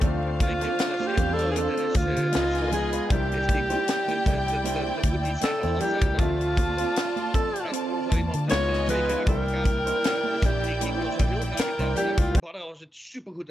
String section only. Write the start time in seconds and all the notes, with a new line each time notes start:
0.02 D4 C5 F5
2.34 F4 D#5 G#5
3.11 E4 D5 G5
6.19 F4 D5 A5
8.51 F4 D#5 G#5
9.29 E4 D5 G5
12.34 D4 C5 F5